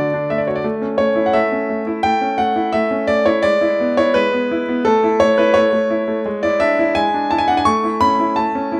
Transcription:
0.00 0.63 D3 medium
0.00 0.29 D5 medium
0.14 0.41 D4 medium
0.30 0.58 A3 medium
0.30 0.39 E5 medium
0.38 0.47 D5 medium
0.47 0.65 F#4 medium
0.47 0.56 C#5 medium
0.56 0.65 D5 medium
0.64 0.97 A3 medium
0.82 1.10 C#4 medium
0.98 1.27 A3 medium
0.98 1.27 C#5 medium
1.15 1.44 E4 medium
1.26 1.34 F#5 medium
1.33 1.68 A3 medium
1.33 2.05 E5 loud
1.52 1.80 C#4 medium
1.70 1.98 A3 medium
1.87 2.15 E4 medium
2.03 2.37 A3 medium
2.03 2.39 G5 loud
2.21 2.50 C#4 medium
2.38 2.68 A3 medium
2.38 2.74 F#5 medium
2.56 2.85 E4 medium
2.73 3.07 A3 medium
2.73 3.09 E5 loud
2.91 3.20 C#4 medium
3.07 3.37 A3 medium
3.07 3.26 D5 loud
3.26 3.44 E4 medium
3.26 3.44 C#5 loud
3.43 4.14 G#3 medium
3.43 3.96 D5 loud
3.61 3.90 E4 medium
3.80 4.08 B3 medium
3.97 4.26 E4 medium
3.97 4.15 C#5 loud
4.14 4.83 G#3 medium
4.14 4.85 B4 loud
4.33 4.61 B3 medium
4.51 4.79 E4 medium
4.69 4.86 B3 medium
4.85 5.19 A3 medium
4.85 5.20 A4 loud
5.04 5.31 E4 medium
5.20 5.49 A3 medium
5.20 5.38 C#5 loud
5.38 5.66 E4 medium
5.38 5.55 B4 medium
5.54 5.71 A3 medium
5.54 6.42 C#5 loud
5.73 6.01 A3 medium
5.90 6.18 E4 medium
6.08 6.25 A3 medium
6.26 6.95 G#3 medium
6.43 6.71 E4 medium
6.43 6.60 D5 loud
6.60 6.89 D4 medium
6.60 6.95 E5 loud
6.79 7.07 E4 medium
6.95 7.64 G#3 medium
6.95 7.29 G#5 loud
7.14 7.41 D4 medium
7.31 7.59 E4 medium
7.31 7.39 A5 loud
7.38 7.47 G#5 loud
7.48 7.66 D4 medium
7.48 7.57 F#5 loud
7.57 7.66 G#5 loud
7.65 8.35 A3 medium
7.65 8.01 C#6 loud
7.84 8.12 E4 medium
8.01 8.29 C#4 medium
8.01 8.36 B5 loud
8.20 8.47 E4 medium
8.36 8.79 A3 medium
8.36 8.79 A5 medium
8.55 8.79 C#4 medium
8.72 8.79 E4 medium

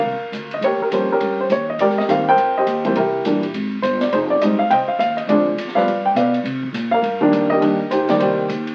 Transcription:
0.00 0.20 C2 medium
0.00 0.49 A#4 medium
0.00 0.48 F5 medium
0.32 0.60 D2 medium
0.32 hi-hat pedal medium
0.32 ride medium
0.51 0.64 D#5 medium
0.51 ride soft
0.61 0.78 D#2 medium
0.61 1.11 G4 medium
0.61 0.82 C#5 medium
0.61 ride medium
0.65 0.81 A#4 medium
0.79 0.87 A#4 medium
0.79 muted upright bass stroke soft
0.79 kick soft
0.91 1.19 F2 medium
0.91 1.08 F3 medium
0.91 1.08 G3 soft
0.91 1.08 A#3 medium
0.91 1.09 C#4 medium
0.91 1.11 C5 medium
0.91 hi-hat pedal medium
0.91 ride medium
1.12 1.66 C#4 medium
1.12 1.66 G4 medium
1.12 1.38 A#4 medium
1.20 1.49 G2 medium
1.20 ride medium
1.41 1.45 C5 medium
1.50 1.78 D#2 medium
1.50 1.69 C#5 medium
1.50 hi-hat pedal medium
1.50 ride medium
1.70 1.79 D#5 medium
1.78 2.07 G#2 medium
1.78 2.34 G4 medium
1.78 2.28 A#4 medium
1.78 1.86 D5 medium
1.78 ride medium
1.89 snare soft
1.98 2.03 D#5 medium
1.98 snare soft
2.08 2.36 G2 medium
2.08 2.24 D#3 medium
2.08 2.25 G3 soft
2.08 2.25 A#3 medium
2.08 2.25 C4 medium
2.08 2.28 F5 medium
2.08 hi-hat pedal medium
2.08 ride medium
2.29 2.82 A#4 medium
2.29 2.57 C5 medium
2.29 2.55 G5 loud
2.36 2.65 F2 medium
2.36 ride medium
2.58 2.95 G4 medium
2.58 2.85 C5 medium
2.58 2.84 D#5 medium
2.66 2.95 D#2 medium
2.66 hi-hat pedal soft
2.66 ride medium
2.85 2.95 E3 medium
2.85 2.95 G3 medium
2.85 2.95 A#3 medium
2.85 2.95 C4 medium
2.85 2.97 C5 medium
2.85 ride soft
2.95 3.24 C2 medium
2.95 3.51 E4 soft
2.95 3.51 G4 medium
2.95 3.23 A#4 medium
2.95 ride medium
3.25 3.53 A#1 medium
3.25 3.41 E3 medium
3.25 3.41 G3 soft
3.25 3.41 A#3 soft
3.25 3.42 D4 medium
3.25 hi-hat pedal medium
3.25 ride medium
3.43 ride soft
3.54 3.82 G#1 medium
3.54 ride medium
3.82 4.11 G1 medium
3.82 4.01 C5 medium
3.82 hi-hat pedal medium
3.82 ride medium
4.01 4.12 D5 medium
4.01 snare soft
4.01 ride soft
4.12 4.41 F1 medium
4.12 4.42 D#4 medium
4.12 4.68 G#4 medium
4.12 4.18 C5 medium
4.12 ride medium
4.30 4.41 D5 medium
4.41 4.70 G#1 medium
4.41 4.58 G3 soft
4.41 4.58 G#3 soft
4.41 4.58 C4 medium
4.41 4.59 D#4 medium
4.41 4.60 D#5 medium
4.41 hi-hat pedal medium
4.41 ride medium
4.59 4.71 F5 medium
4.70 4.87 C2 medium
4.70 5.26 C5 medium
4.70 5.15 D#5 medium
4.70 4.75 G5 loud
4.70 ride medium
4.88 4.98 F5 medium
4.88 muted upright bass stroke soft
4.99 5.27 D#2 medium
4.99 5.16 F5 loud
4.99 hi-hat pedal soft
4.99 ride medium
5.17 5.22 D#5 medium
5.17 ride soft
5.27 5.56 D2 medium
5.27 5.45 F3 medium
5.27 5.45 G#3 medium
5.27 5.45 C4 soft
5.27 5.45 D4 medium
5.27 5.75 F4 medium
5.27 5.84 G#4 medium
5.27 5.73 D5 medium
5.27 ride medium
5.57 5.85 F2 medium
5.57 hi-hat pedal soft
5.57 ride medium
5.68 snare soft
5.75 5.86 F3 medium
5.75 5.86 G3 soft
5.75 5.86 B3 medium
5.75 5.87 F4 medium
5.75 6.16 B4 medium
5.75 6.16 D5 medium
5.75 6.03 F5 medium
5.75 snare soft
5.85 6.14 G2 medium
5.85 ride medium
6.06 6.10 G5 medium
6.15 6.43 B2 medium
6.15 6.44 B4 medium
6.15 6.44 D5 medium
6.15 6.38 F5 medium
6.15 hi-hat pedal medium
6.15 ride medium
6.34 ride soft
6.43 6.72 C3 medium
6.43 ride medium
6.63 kick soft
6.73 7.01 A#2 medium
6.73 hi-hat pedal medium
6.73 ride medium
6.91 7.48 A#4 medium
6.91 7.46 F5 loud
7.02 7.31 G2 medium
7.02 ride medium
7.21 7.59 D#3 medium
7.21 7.59 G3 medium
7.21 7.60 A#3 medium
7.21 7.60 D4 medium
7.21 kick medium
7.32 7.61 F2 loud
7.32 hi-hat pedal medium
7.32 ride medium
7.50 7.91 G4 medium
7.50 8.05 A#4 medium
7.50 7.92 D#5 loud
7.60 7.90 D#2 medium
7.60 7.77 D#3 medium
7.60 7.78 G3 medium
7.60 7.78 A#3 soft
7.60 7.78 D4 medium
7.60 ride medium
7.90 8.18 D2 medium
7.90 8.20 D#4 medium
7.90 8.20 G4 medium
7.90 8.18 C5 medium
7.90 hi-hat pedal medium
7.90 ride medium
8.08 8.47 D#3 medium
8.08 8.47 G3 medium
8.08 8.47 A#3 medium
8.08 8.48 D5 medium
8.08 snare medium
8.08 ride soft
8.19 8.48 C2 medium
8.19 8.75 D#4 medium
8.19 8.75 G4 medium
8.19 8.64 C5 medium
8.19 ride medium
8.48 8.75 D#2 medium
8.48 hi-hat pedal medium
8.48 ride medium
8.67 ride soft

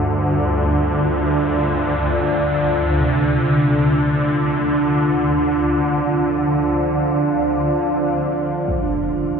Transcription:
0.00 8.74 D2 medium
0.00 0.82 G2 medium
0.00 8.64 D3 medium
0.00 9.39 D4 medium
0.00 8.69 F4 medium
0.00 9.39 F4 medium
0.00 9.39 C5 medium
0.64 6.23 D2 medium
3.00 8.66 C3 medium
8.65 9.39 D3 medium
8.65 impact medium

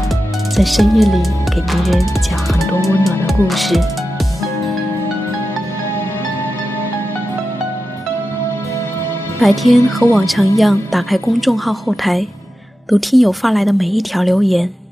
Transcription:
0.00 0.75 C3 medium
0.00 0.75 F#3 medium
0.00 0.84 G#3 medium
0.00 2.57 G#3 medium
0.00 0.75 D#4 medium
0.00 0.85 D#4 medium
0.00 1.42 F#4 medium
0.00 0.81 C5 medium
0.00 closed hi-hat soft
0.11 0.55 G#2 loud
0.11 0.32 E5 medium
0.11 kick loud
0.11 closed hi-hat medium
0.34 0.76 F#5 medium
0.34 closed hi-hat soft
0.39 closed hi-hat medium
0.45 closed hi-hat medium
0.51 closed hi-hat medium
0.56 0.78 G#1 loud
0.56 kick loud
0.56 closed hi-hat soft
0.56 open hi-hat medium
0.62 closed hi-hat medium
0.68 closed hi-hat medium
0.73 2.56 C#3 medium
0.73 2.59 C#4 medium
0.73 closed hi-hat medium
0.79 1.45 C#2 loud
0.79 4.39 C#3 medium
0.79 4.39 E3 medium
0.79 4.39 E4 medium
0.79 2.61 E4 medium
0.79 3.09 G#4 medium
0.79 1.11 G#5 loud
0.79 kick loud
0.79 closed hi-hat medium
1.02 closed hi-hat medium
1.13 1.45 G#5 medium
1.25 closed hi-hat medium
1.47 1.91 C#2 loud
1.47 1.68 F#5 medium
1.47 kick loud
1.47 closed hi-hat medium
1.70 1.91 G#5 medium
1.70 clap loud
1.70 closed hi-hat soft
1.78 closed hi-hat medium
1.85 closed hi-hat medium
1.93 2.15 C#2 loud
1.93 2.13 A5 medium
1.93 kick loud
1.93 closed hi-hat medium
2.00 closed hi-hat medium
2.08 closed hi-hat medium
2.15 2.48 C#2 loud
2.15 2.58 G#5 medium
2.15 kick medium
2.15 closed hi-hat medium
2.38 closed hi-hat medium
2.46 2.60 C#2 loud
2.46 kick medium
2.46 closed hi-hat medium
2.53 closed hi-hat soft
2.58 4.48 C#3 medium
2.58 8.02 F#3 medium
2.58 4.52 C#4 medium
2.58 2.93 A5 loud
2.58 closed hi-hat medium
2.62 4.38 G#3 medium
2.62 4.48 E4 medium
2.84 closed hi-hat medium
2.95 3.27 A5 medium
3.06 closed hi-hat medium
3.29 4.52 C#5 medium
3.29 3.50 G#5 medium
3.29 kick loud
3.29 closed hi-hat medium
3.40 3.58 D#5 medium
3.52 4.48 E5 medium
3.52 3.73 F#5 medium
3.52 clap loud
3.52 closed hi-hat medium
3.58 closed hi-hat medium
3.63 closed hi-hat medium
3.69 closed hi-hat soft
3.75 3.95 E5 medium
3.75 kick loud
3.75 closed hi-hat medium
3.82 closed hi-hat medium
3.90 closed hi-hat soft
3.97 4.18 F#5 medium
3.97 5.48 G#5 medium
3.97 closed hi-hat medium
4.20 kick loud
4.20 open hi-hat medium
4.39 8.03 C3 medium
4.39 8.11 G#3 medium
4.39 8.03 G#3 medium
4.39 7.12 D#4 medium
4.39 8.03 D#4 medium
4.39 4.75 G#5 loud
4.44 6.87 F#4 medium
4.44 6.44 C5 loud
4.77 5.09 G#5 medium
5.11 5.32 F#5 medium
5.34 5.54 G#5 medium
5.56 5.77 A5 medium
5.79 6.22 G#5 medium
6.25 6.57 A5 loud
6.59 6.91 A5 medium
6.93 7.13 G#5 medium
7.15 7.36 F#5 medium
7.38 7.59 E5 medium
7.61 8.04 F#5 medium
8.06 12.42 C#3 medium
8.06 12.42 E3 medium
8.06 12.42 G#3 medium
8.06 12.42 E4 medium
8.06 9.39 E5 medium

